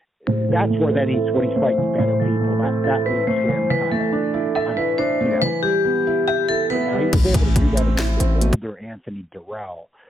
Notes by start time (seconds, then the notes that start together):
0.27 A2 C5
0.49 E3 A4
0.70 A3
0.91 C4
1.13 E4 A4
1.34 C4 B4
1.56 A3 C5
1.78 E3
1.99 A2 C5
2.20 E3 A4
2.41 A3
2.63 C4
2.84 E4 A4
3.06 C4 B4
3.27 A3 C5
3.49 E3
3.70 E3 B4
3.91 A3 A4
4.12 D4
4.34 E4
4.55 A4 E5
4.77 E4 B4
4.98 D4 C5
5.20 A3
5.42 E3 B4
5.62 G3 G4
5.85 B3
6.07 E4
6.28 G4 E5
6.48 E4 A4
6.70 B3 B4
6.92 G3
7.13 A1 A2, kick, closed hi-hat, crash, impact
7.34 A1 E3, kick, closed hi-hat
7.56 A1 A3, kick, closed hi-hat
7.77 C4, closed hi-hat
7.99 E4, snare, clap, closed hi-hat
8.20 A1 C4, closed hi-hat
8.41 A3, closed hi-hat
8.53 A1, kick, closed hi-hat